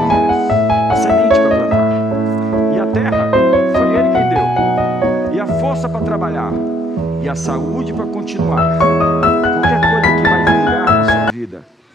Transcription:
0.00 0.13 E2 soft
0.00 0.11 G#3 soft
0.00 0.11 B3 soft
0.00 0.12 E4 soft
0.00 0.14 A5 medium
0.00 0.13 B5 loud
0.10 0.47 G#3 soft
0.10 0.47 B3 soft
0.10 0.48 E4 soft
0.10 0.31 G#5 medium
0.29 0.50 F#5 medium
0.50 0.90 A2 soft
0.50 0.70 E5 medium
0.70 0.90 G#5 medium
0.90 1.28 A3 soft
0.90 1.28 C#4 soft
0.90 1.28 E4 medium
0.90 1.11 F#5 medium
1.09 1.31 E5 medium
1.31 1.68 A3 soft
1.31 1.68 C#4 soft
1.31 1.68 E4 soft
1.31 1.51 C#5 loud
1.51 1.71 D#5 medium
1.71 2.11 A2 medium
1.71 2.73 E5 medium
2.11 2.49 A3 soft
2.11 2.49 C#4 soft
2.11 2.49 E4 soft
2.52 2.90 A3 soft
2.52 2.90 C#4 soft
2.52 2.90 E4 medium
2.93 3.32 A2 medium
3.12 3.33 D#5 medium
3.33 3.72 F#3 soft
3.33 3.72 C4 soft
3.33 3.72 E4 soft
3.33 3.54 C5 medium
3.53 3.75 C#5 medium
3.74 4.13 F#3 soft
3.74 4.13 C4 soft
3.74 4.13 E4 soft
3.74 3.96 D#5 medium
3.95 4.16 E5 medium
4.15 4.57 B2 soft
4.15 4.37 F#5 medium
4.36 4.58 G#5 medium
4.56 5.00 F#3 soft
4.56 5.00 B3 soft
4.56 5.00 D#4 soft
4.56 4.80 F#5 medium
4.78 5.02 D#5 medium
5.02 5.47 F#3 soft
5.02 5.47 B3 soft
5.02 5.47 D#4 soft
5.02 5.26 C#5 medium
5.24 5.50 D#5 soft
5.49 5.98 E2 soft
5.49 7.91 E5 medium
6.00 6.46 G#3 soft
6.00 6.46 B3 soft
6.00 6.46 E4 soft
6.51 6.94 G#3 soft
6.51 6.95 B3 soft
6.51 6.95 E4 soft
6.97 7.43 E2 soft
7.45 7.89 G#3 soft
7.45 7.89 B3 soft
7.45 7.89 E4 soft
7.94 8.35 G#3 soft
7.94 8.36 B3 soft
7.94 8.36 E4 soft
8.39 8.80 E2 medium
8.57 8.79 E5 medium
8.57 8.80 E6 medium
8.80 9.20 G#3 soft
8.80 9.20 B3 soft
8.80 9.21 E4 soft
8.80 9.01 C#5 medium
8.80 9.02 C#6 loud
9.00 9.22 D#5 medium
9.00 9.23 D#6 medium
9.23 9.61 G#3 soft
9.23 9.61 B3 soft
9.23 9.62 E4 medium
9.23 9.44 E5 medium
9.23 9.44 E6 loud
9.44 9.63 F#5 medium
9.44 9.64 F#6 medium
9.63 10.04 E2 soft
9.63 9.83 G#5 medium
9.63 9.84 G#6 medium
9.83 10.03 A5 medium
9.83 10.04 A6 medium
10.04 10.43 G#3 soft
10.04 10.43 B3 soft
10.04 10.43 E4 soft
10.04 10.24 B5 medium
10.04 10.25 B6 loud
10.25 10.46 A5 medium
10.25 10.47 A6 medium
10.47 10.85 G#3 soft
10.47 10.85 B3 medium
10.47 10.85 E4 soft
10.47 10.67 G#5 medium
10.47 10.68 G#6 loud
10.67 10.87 F#5 medium
10.67 10.88 F#6 medium
10.87 11.28 A2 medium
10.87 11.07 E5 medium
10.87 11.08 E6 loud
11.08 11.28 G#5 medium
11.08 11.29 G#6 loud

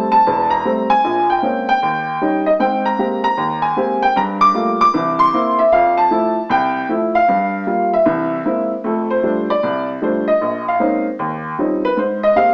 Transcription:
0.00 0.14 G3 medium
0.00 0.14 A3 soft
0.00 0.14 C4 medium
0.12 0.52 A5 loud
0.27 0.60 E1 medium
0.27 0.60 E2 medium
0.50 0.91 A#5 loud
0.65 0.92 G3 soft
0.65 0.92 A3 soft
0.65 0.92 C4 medium
0.90 1.26 G#5 loud
1.04 1.38 A#1 medium
1.04 1.38 A#2 medium
1.30 1.67 G5 medium
1.43 1.69 G#3 soft
1.43 1.69 A#3 soft
1.43 1.69 C4 soft
1.43 1.70 C#4 medium
1.69 2.42 G5 loud
1.82 2.16 D#2 medium
2.21 2.48 G3 medium
2.21 2.48 C#4 soft
2.21 2.48 D#4 medium
2.46 2.51 D#5 medium
2.59 2.94 G#2 medium
2.59 2.94 C4 medium
2.59 2.86 G5 medium
2.86 3.22 A#5 medium
2.99 3.25 G#3 soft
2.99 3.25 A#3 soft
2.99 3.26 C4 soft
2.99 3.26 G4 medium
3.24 3.64 A#5 loud
3.37 3.71 D#2 medium
3.62 4.03 G#5 medium
3.77 4.03 G#3 soft
3.77 4.03 A#3 medium
3.77 4.03 C4 medium
3.77 4.04 G4 medium
4.02 4.15 G5 medium
4.16 4.50 G2 medium
4.16 4.23 A#5 loud
4.41 4.77 D6 loud
4.54 4.81 G3 medium
4.54 4.81 A3 soft
4.54 4.81 A#3 soft
4.54 4.82 F4 medium
4.81 5.17 D6 loud
4.94 5.28 C2 medium
4.94 5.28 E3 medium
5.19 5.59 C6 loud
5.33 5.60 A#3 medium
5.33 5.60 C4 soft
5.33 5.60 E4 medium
5.59 5.73 E5 medium
5.72 6.06 F2 medium
5.72 5.98 F5 medium
5.97 6.47 A5 medium
6.11 6.37 F3 medium
6.11 6.38 A3 soft
6.11 6.38 E4 medium
6.50 6.84 C2 medium
6.50 6.87 G5 medium
6.89 7.16 F3 medium
6.89 7.16 A3 soft
6.89 7.16 E4 medium
7.15 7.95 F5 loud
7.28 7.62 G2 medium
7.67 7.94 G3 medium
7.67 7.94 A#3 soft
7.67 7.94 F4 medium
7.94 8.67 E5 medium
8.06 8.40 C2 medium
8.06 8.40 E3 medium
8.45 8.72 G#3 medium
8.45 8.72 A#3 medium
8.45 8.72 C4 medium
8.45 8.72 E4 medium
8.84 9.18 F2 medium
8.84 9.18 A3 medium
8.84 9.10 A4 medium
9.10 9.46 C5 medium
9.23 9.50 F3 medium
9.23 9.50 G3 soft
9.23 9.50 A3 soft
9.23 9.50 D4 medium
9.50 9.86 D5 medium
9.63 9.97 C2 medium
10.02 10.28 F3 medium
10.02 10.28 G3 soft
10.02 10.28 A3 soft
10.02 10.29 D4 medium
10.02 10.27 C5 medium
10.28 10.64 D#5 medium
10.41 10.75 A#1 medium
10.68 11.04 F5 medium
10.80 11.06 G#3 medium
10.80 11.07 A#3 soft
10.80 11.06 C4 soft
10.80 11.06 C#4 soft
10.80 11.07 D#4 medium
11.19 11.53 D#2 medium
11.59 11.85 F3 medium
11.59 11.85 G3 soft
11.59 11.85 C4 soft
11.59 11.85 C#4 soft
11.59 11.85 D#4 medium
11.85 11.98 B4 medium
11.97 12.31 G#2 medium
11.97 12.22 C5 medium
12.23 12.36 D#5 medium
12.36 12.54 G#3 medium
12.36 12.54 A#3 soft
12.36 12.54 C4 soft
12.36 12.54 G4 medium
12.36 12.54 F5 medium

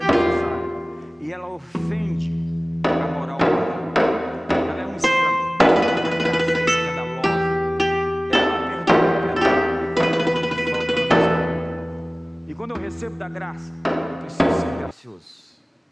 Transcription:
0.00 0.19 E4 medium
0.00 1.26 G4 medium
0.09 1.53 E2 medium
0.09 3.37 F4 medium
0.09 frame drum medium
1.75 3.19 E2 medium
2.84 frame drum medium
3.39 4.35 E2 medium
3.39 frame drum medium
3.96 frame drum medium
4.49 5.45 E2 medium
4.49 frame drum medium
5.04 5.66 C5 medium
5.60 7.04 E2 medium
5.60 5.69 B4 medium
5.60 frame drum medium
5.69 5.75 B4 medium
5.76 5.82 B4 medium
5.82 5.87 B4 medium
5.88 5.96 B4 medium
5.97 6.05 B4 medium
6.05 6.11 B4 medium
6.11 6.19 B4 soft
6.20 6.25 B4 medium
6.25 6.33 B4 medium
6.33 6.39 B4 medium
6.39 6.48 B4 medium
6.48 6.54 B4 medium
6.55 7.64 B4 medium
6.67 7.84 A4 medium
7.24 8.69 E2 medium
7.24 7.79 G4 medium
7.80 8.87 G4 medium
8.33 9.36 A4 medium
8.33 frame drum medium
8.87 9.86 E2 medium
8.87 9.41 G4 medium
8.87 frame drum medium
9.36 10.53 A4 soft
9.41 10.67 G4 medium
9.41 frame drum medium
9.97 10.96 E2 medium
9.97 10.02 B4 medium
9.97 frame drum medium
10.03 10.13 B4 medium
10.13 10.19 B4 medium
10.19 10.26 B4 soft
10.27 10.35 B4 medium
10.36 10.43 B4 soft
10.43 10.51 B4 soft
10.51 10.57 B4 soft
10.58 10.66 B4 soft
10.67 10.74 B4 soft
10.74 10.80 B4 soft
10.80 10.88 B4 soft
10.89 10.96 B4 medium
10.97 12.06 B4 medium
11.10 12.54 E2 medium
11.10 14.37 A4 medium
11.10 frame drum medium
12.75 14.19 E2 medium
13.85 frame drum medium
14.40 14.91 E2 medium
14.40 frame drum medium

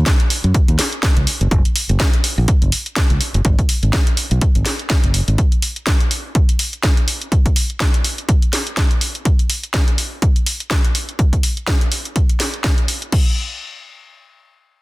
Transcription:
0.06 kick loud
0.06 snare loud
0.06 closed hi-hat medium
0.20 closed hi-hat medium
0.30 open hi-hat medium
0.44 0.51 F#2 medium
0.44 closed hi-hat soft
0.54 kick loud
0.54 closed hi-hat medium
0.68 0.76 D#2 medium
0.68 closed hi-hat soft
0.79 snare medium
0.79 open hi-hat loud
0.93 closed hi-hat soft
1.03 kick loud
1.03 snare loud
1.03 closed hi-hat medium
1.17 1.24 C#2 medium
1.17 closed hi-hat medium
1.27 open hi-hat loud
1.41 1.48 F#1 medium
1.41 closed hi-hat soft
1.51 1.61 F#1 medium
1.51 kick loud
1.51 closed hi-hat medium
1.65 closed hi-hat soft
1.76 open hi-hat loud
1.89 1.97 F#1 medium
1.89 closed hi-hat soft
2.00 kick loud
2.00 snare loud
2.00 closed hi-hat medium
2.14 closed hi-hat medium
2.24 open hi-hat medium
2.38 2.45 A#1 medium
2.48 kick loud
2.48 closed hi-hat medium
2.62 2.69 F#1 medium
2.62 closed hi-hat soft
2.72 open hi-hat loud
2.86 closed hi-hat soft
2.96 kick loud
2.96 snare loud
2.96 closed hi-hat medium
3.10 3.18 C#2 medium
3.10 closed hi-hat medium
3.21 open hi-hat medium
3.34 3.42 F#1 medium
3.34 closed hi-hat soft
3.45 3.55 G#1 medium
3.45 kick loud
3.45 closed hi-hat medium
3.59 kick medium
3.59 closed hi-hat soft
3.69 open hi-hat loud
3.83 3.90 G#1 medium
3.83 closed hi-hat soft
3.93 kick loud
3.93 snare loud
3.93 closed hi-hat medium
4.07 closed hi-hat medium
4.17 open hi-hat medium
4.31 4.39 B1 medium
4.31 closed hi-hat soft
4.41 kick loud
4.41 closed hi-hat medium
4.55 4.63 G#1 medium
4.55 closed hi-hat soft
4.66 snare medium
4.66 open hi-hat loud
4.79 closed hi-hat soft
4.90 kick loud
4.90 snare loud
4.90 closed hi-hat medium
5.04 5.20 F#1 medium
5.04 closed hi-hat medium
5.14 open hi-hat medium
5.28 5.35 G#1 medium
5.28 closed hi-hat soft
5.38 kick loud
5.38 closed hi-hat medium
5.52 closed hi-hat soft
5.62 open hi-hat loud
5.76 closed hi-hat soft
5.87 kick loud
5.87 snare loud
5.87 closed hi-hat medium
6.00 closed hi-hat medium
6.11 open hi-hat medium
6.35 kick loud
6.35 closed hi-hat medium
6.49 closed hi-hat soft
6.59 open hi-hat loud
6.73 closed hi-hat soft
6.83 kick loud
6.83 snare loud
6.83 closed hi-hat medium
6.97 closed hi-hat soft
7.08 open hi-hat medium
7.21 closed hi-hat soft
7.32 kick loud
7.32 closed hi-hat medium
7.46 kick medium
7.46 closed hi-hat soft
7.56 open hi-hat medium
7.70 closed hi-hat soft
7.80 kick loud
7.80 snare loud
7.80 closed hi-hat medium
7.94 closed hi-hat medium
8.04 open hi-hat medium
8.18 closed hi-hat soft
8.29 kick loud
8.29 closed hi-hat medium
8.42 closed hi-hat soft
8.53 snare medium
8.53 open hi-hat loud
8.67 closed hi-hat soft
8.77 kick loud
8.77 snare loud
8.77 closed hi-hat medium
8.91 closed hi-hat soft
9.01 open hi-hat medium
9.15 closed hi-hat soft
9.25 kick loud
9.25 closed hi-hat medium
9.39 closed hi-hat medium
9.50 open hi-hat medium
9.63 closed hi-hat soft
9.74 kick loud
9.74 snare loud
9.74 closed hi-hat medium
9.88 closed hi-hat medium
9.98 open hi-hat medium
10.22 kick loud
10.22 closed hi-hat medium
10.36 closed hi-hat soft
10.46 open hi-hat loud
10.60 closed hi-hat soft
10.71 kick loud
10.71 snare loud
10.71 closed hi-hat medium
10.85 closed hi-hat medium
10.95 open hi-hat medium
11.09 closed hi-hat soft
11.19 kick loud
11.19 closed hi-hat medium
11.33 kick medium
11.33 closed hi-hat medium
11.43 open hi-hat medium
11.57 closed hi-hat soft
11.67 kick loud
11.67 snare loud
11.67 closed hi-hat medium
11.81 closed hi-hat medium
11.92 open hi-hat medium
12.05 closed hi-hat soft
12.16 kick loud
12.16 closed hi-hat medium
12.29 closed hi-hat medium
12.40 snare medium
12.40 open hi-hat loud
12.54 closed hi-hat soft
12.64 kick loud
12.64 snare loud
12.64 closed hi-hat medium
12.78 closed hi-hat medium
12.88 open hi-hat medium
13.02 closed hi-hat soft
13.12 kick loud
13.12 crash medium

